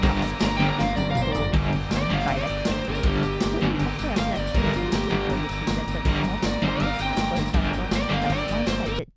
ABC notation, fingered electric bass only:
X:1
M:4/4
L:1/8
Q:1/4=160
K:Gm
V:1 name="Fingered electric bass" clef=bass
G,,,2 G,,,2 G,,, G,,, G,,, G,,, | G,,, G,,, G,,, G,,, G,,, G,,, G,,, G,,, | G,,, G,,, G,,, G,,, G,,, G,,, G,,, G,,, | G,,, G,,, G,,, G,,, G,,, G,,, G,,, G,,, |
G,,, G,,, G,,, G,,, G,,, G,,, G,,, G,,, | G,,, G,,, G,,, G,,, G,,, G,,, G,,, G,,, |]